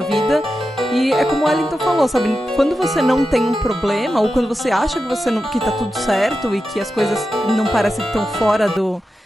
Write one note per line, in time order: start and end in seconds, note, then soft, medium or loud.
0.00 0.10 F#4 medium
0.00 0.11 C#5 medium
0.11 0.33 D3 medium
0.11 0.77 A4 medium
0.11 0.33 E5 medium
0.44 0.66 A2 medium
0.44 0.61 D5 medium
0.61 0.78 C5 medium
0.78 0.99 B2 medium
0.78 0.99 G4 medium
0.78 0.99 B4 medium
1.12 1.33 D3 medium
1.12 1.33 F4 medium
1.12 1.29 A4 medium
1.29 1.46 G4 medium
1.46 1.67 D#3 medium
1.46 1.67 D#4 medium
1.46 1.67 F#4 medium
1.80 2.01 C#3 medium
1.80 2.01 E4 medium
1.80 2.01 A4 medium
2.15 2.82 B2 medium
2.15 2.82 F#4 medium
2.15 2.36 B4 medium
2.48 2.70 C#5 medium
2.82 5.23 E3 medium
2.82 3.00 G#4 medium
2.82 3.17 B4 medium
3.00 3.17 A4 medium
3.18 3.35 B4 medium
3.36 3.53 A4 medium
3.54 3.70 G#4 medium
3.71 3.88 E4 medium
3.88 4.05 D4 medium
4.07 4.23 C4 medium
4.24 4.45 B3 medium
4.59 4.75 C4 medium
4.76 4.92 D4 medium
4.93 5.09 E4 medium
5.10 5.27 F4 medium
5.27 5.44 E4 medium
5.44 5.61 D4 medium
5.61 5.83 A2 medium
5.61 5.83 C4 medium
5.61 5.83 A5 medium
5.95 6.17 B2 medium
5.95 6.95 E4 medium
5.95 6.13 G5 medium
6.13 6.30 F5 medium
6.31 6.97 C3 medium
6.31 6.52 E5 medium
6.65 6.81 D5 medium
6.81 6.98 C5 medium
6.99 7.20 D3 medium
6.99 7.15 F4 medium
6.99 7.20 B4 medium
7.16 7.32 G4 medium
7.32 7.53 B2 medium
7.32 7.49 A4 medium
7.32 7.53 D5 medium
7.49 7.65 G4 medium
7.65 8.31 A2 medium
7.65 7.87 F4 medium
7.65 7.87 E5 medium
8.00 8.16 E4 medium
8.00 8.21 F5 medium
8.17 8.33 D4 medium
8.34 8.55 G#2 medium
8.34 8.77 E4 medium
8.34 8.54 E5 medium
8.67 8.77 E3 medium
8.67 8.77 D5 medium